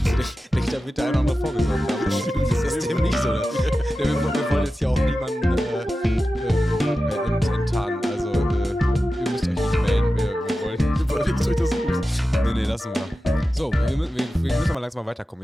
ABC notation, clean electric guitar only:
X:1
M:4/4
L:1/16
Q:1/4=98
K:Bblyd
V:1 name="Clean electric guitar"
[B,FA] z2 [B,FB] z2 [B,FB] z3 [B,FA] [B,FA] [B,FA]2 z2 | [B,FA] z2 [B,FB] z2 [B,FB] z3 [B,FA] [B,FA] [B,FA]2 z2 | [CFA] z2 [CFc] z2 [CFc] z3 [CFA] [CFA] z2 [CFA] z | [CDA] z2 [CDA] z2 [CDA] z2 [CDA] z4 [CDA] [CDA] |
[CDB] z2 [CDA] z2 [CDA] z2 [CDA] z3 [CDB] z2 | [EBd] z2 [EBd] z2 [EBd] z2 [EBd] z4 [EBd] [EBd] |]